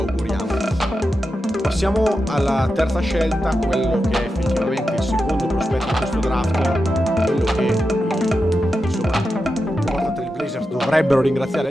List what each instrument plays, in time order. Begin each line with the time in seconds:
Already playing: ambient pad A#3 A#4, synth texture C5
0.00 ambient pad G3 C4 E4
0.08 analog synth bass C2, synth arpeggio sound G3, cross-stick
0.19 synth arpeggio sound E3, closed hi-hat
0.29 analog synth bass C2, synth arpeggio sound G3, closed hi-hat
0.40 synth arpeggio sound A3, closed hi-hat
0.50 analog synth bass C2, synth arpeggio sound G4, cross-stick, closed hi-hat
0.54 cross-stick
0.57 cross-stick
0.61 synth arpeggio sound G3, cross-stick, closed hi-hat
0.63 cross-stick, closed hi-hat
0.66 cross-stick, closed hi-hat
0.68 synth arpeggio sound E3, kick, closed hi-hat
0.71 closed hi-hat
0.81 analog synth bass A#1, synth arpeggio sound G3, clap, closed hi-hat
0.92 synth arpeggio sound A3, cross-stick
0.94 cross-stick
0.97 cross-stick
1.00 analog synth bass E2, synth arpeggio sound G4, cross-stick, closed hi-hat
1.13 synth arpeggio sound G3, kick, closed hi-hat
1.23 synth arpeggio sound E3, cross-stick, closed hi-hat
1.34 synth arpeggio sound G3
1.44 synth arpeggio sound A3, closed hi-hat
1.49 closed hi-hat
1.54 synth arpeggio sound G4, closed hi-hat
1.60 closed hi-hat
1.65 synth arpeggio sound G3, kick, cross-stick, closed hi-hat
1.67 cross-stick
1.70 cross-stick
1.73 analog synth bass C2, synth arpeggio sound E3, cross-stick
1.86 synth arpeggio sound G3
1.96 analog synth bass C2, synth arpeggio sound A3, closed hi-hat
2.06 synth arpeggio sound G4, cross-stick, closed hi-hat
2.12 closed hi-hat
2.17 analog synth bass C2, synth arpeggio sound G3
2.27 synth arpeggio sound E3, closed hi-hat
2.38 synth arpeggio sound G3, kick, cross-stick, closed hi-hat
2.40 cross-stick, closed hi-hat
2.43 cross-stick, closed hi-hat
2.46 synth arpeggio sound A3, cross-stick, closed hi-hat
2.48 closed hi-hat
2.58 synth arpeggio sound G4, kick
2.62 kick
2.65 synth arpeggio sound G3, kick
2.79 analog synth bass C2, synth arpeggio sound A3, cross-stick, closed hi-hat
2.90 synth arpeggio sound G3, closed hi-hat
3.00 synth arpeggio sound A3
3.11 analog synth bass A1, synth arpeggio sound G4, closed hi-hat
3.21 synth arpeggio sound G3, cross-stick, closed hi-hat
3.31 synth arpeggio sound E3, ambient pad E3 E4 A5, soft synth lead G5, cross-stick, closed hi-hat
3.42 analog synth bass A1, synth arpeggio sound G3
3.52 synth arpeggio sound A3, soft synth lead F5, closed hi-hat
3.63 analog synth bass A1, synth arpeggio sound G4, closed hi-hat
3.73 synth arpeggio sound G3, soft synth lead E5, cross-stick, closed hi-hat
3.84 analog synth bass A1, synth arpeggio sound E3, closed hi-hat
3.94 synth arpeggio sound G3, soft synth lead A#4
4.04 synth arpeggio sound A3, kick, closed hi-hat
4.15 analog synth bass G1, synth arpeggio sound G4, cross-stick, clap, closed hi-hat
4.25 synth arpeggio sound G3
4.36 analog synth bass C2, synth arpeggio sound E3, soft synth lead C5, closed hi-hat
4.43 kick, cross-stick, closed hi-hat
4.46 synth arpeggio sound G3, closed hi-hat
4.50 cross-stick, closed hi-hat
4.56 synth arpeggio sound A3, cross-stick, closed hi-hat
4.62 cross-stick
4.67 synth arpeggio sound G4
4.77 synth arpeggio sound G3, soft synth lead D5, closed hi-hat, percussion blips
4.88 synth arpeggio sound E3, cross-stick, closed hi-hat
4.98 synth arpeggio sound G3, soft synth lead E5, kick, closed hi-hat
5.08 analog synth bass A1, synth arpeggio sound A3, soft synth lead A5
5.19 synth arpeggio sound G4, soft synth lead G5, closed hi-hat
5.29 analog synth bass A1, synth arpeggio sound G3, cross-stick, closed hi-hat
5.40 synth arpeggio sound E3, closed hi-hat
5.50 analog synth bass A1, synth arpeggio sound G3, closed hi-hat
5.61 synth arpeggio sound A3, cross-stick
5.66 closed hi-hat
5.71 synth arpeggio sound G4, kick
5.81 synth arpeggio sound G3, clap, closed hi-hat
5.88 synth arpeggio sound E3, kick, clap
5.95 clap
6.02 synth arpeggio sound G3, cross-stick, closed hi-hat
6.13 analog synth bass A1, synth arpeggio sound A3, closed hi-hat
6.23 synth arpeggio sound G4, closed hi-hat
6.34 synth arpeggio sound G3
6.44 analog synth bass F2, synth arpeggio sound E3, cross-stick, closed hi-hat
6.47 cross-stick
6.51 cross-stick
6.54 synth arpeggio sound G3, cross-stick, closed hi-hat, percussion blips
6.58 cross-stick, percussion blips
6.61 ambient pad F3, cross-stick, closed hi-hat, percussion blips
6.65 synth arpeggio sound A3, soft synth lead F5, percussion blips
6.68 percussion blips
6.72 analog synth bass F2, synth arpeggio sound G4, cross-stick, percussion blips
6.86 synth arpeggio sound G3, soft synth lead E5, closed hi-hat
6.96 analog synth bass F2, synth arpeggio sound F3, closed hi-hat
7.06 synth arpeggio sound G3, closed hi-hat
7.17 analog synth bass F2, synth arpeggio sound A3, cross-stick, closed hi-hat
7.19 cross-stick, closed hi-hat
7.22 cross-stick, closed hi-hat
7.25 synth arpeggio sound G4, soft synth lead A4, cross-stick, closed hi-hat
7.38 synth arpeggio sound G3, kick, closed hi-hat
7.41 closed hi-hat
7.45 analog synth bass C2, synth arpeggio sound F3, clap, closed hi-hat
7.48 closed hi-hat
7.52 closed hi-hat
7.55 synth arpeggio sound G3, cross-stick, closed hi-hat
7.69 analog synth bass A2, synth arpeggio sound A3, closed hi-hat
7.72 closed hi-hat
7.74 closed hi-hat
7.77 synth arpeggio sound G4, kick, closed hi-hat
7.79 closed hi-hat
7.90 synth arpeggio sound G3, cross-stick, closed hi-hat
8.00 synth arpeggio sound F3
8.11 synth arpeggio sound G3, closed hi-hat, percussion blips
8.14 closed hi-hat
8.18 closed hi-hat
8.21 synth arpeggio sound A3, closed hi-hat
8.24 closed hi-hat
8.28 kick, cross-stick, closed hi-hat
8.31 synth arpeggio sound G4, closed hi-hat
8.42 analog synth bass F2, synth arpeggio sound G3
8.52 synth arpeggio sound F3, closed hi-hat
8.63 analog synth bass F2, synth arpeggio sound G3
8.73 synth arpeggio sound A3, cross-stick, closed hi-hat
8.83 analog synth bass F2, synth arpeggio sound G4, closed hi-hat
8.87 closed hi-hat
8.90 closed hi-hat
8.94 synth arpeggio sound G3, closed hi-hat
8.97 closed hi-hat
9.04 synth arpeggio sound F3, kick, cross-stick, closed hi-hat
9.07 cross-stick
9.10 cross-stick, closed hi-hat
9.12 analog synth bass A2, cross-stick
9.15 synth arpeggio sound G3, cross-stick, clap, closed hi-hat
9.17 cross-stick, closed hi-hat
9.23 synth arpeggio sound A3, cross-stick, closed hi-hat
9.30 closed hi-hat
9.36 synth arpeggio sound G3
9.46 synth arpeggio sound C4, cross-stick, closed hi-hat
9.56 synth arpeggio sound A3, closed hi-hat
9.67 synth arpeggio sound G3
9.77 analog synth bass A2, synth arpeggio sound D4
9.82 closed hi-hat
9.88 analog synth bass F1, synth arpeggio sound G3, cross-stick, closed hi-hat, percussion blips
9.91 percussion blips
9.95 soft synth lead F5, synth texture C6, cross-stick, percussion blips
9.98 synth arpeggio sound F#3, ambient pad F#3 A#3 C#4 D#4 A#4, percussion blips
10.02 percussion blips
10.05 synth arpeggio sound G#3, percussion blips
10.19 synth arpeggio sound F#4
10.29 synth arpeggio sound F#3
10.40 synth arpeggio sound F3, soft synth lead D#5, cross-stick
10.50 synth arpeggio sound F#3
10.61 synth arpeggio sound G#3
10.71 synth arpeggio sound F#4, soft synth lead D#5
10.81 synth arpeggio sound F#3, soft synth lead C#5, cross-stick, clap
10.92 synth arpeggio sound F3
11.02 synth arpeggio sound F#3
11.13 synth arpeggio sound G#3, cross-stick
11.23 synth arpeggio sound F#4, soft synth lead G#4
11.33 synth arpeggio sound F#3
11.44 synth arpeggio sound F3
11.54 synth arpeggio sound F#3, cross-stick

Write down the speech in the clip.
auguriamo. Passiamo alla terza scelta, quello che è effettivamente il secondo prospetto di questo draft, quello che i, insomma, i Portland Trail Blazers dovrebbero ringraziare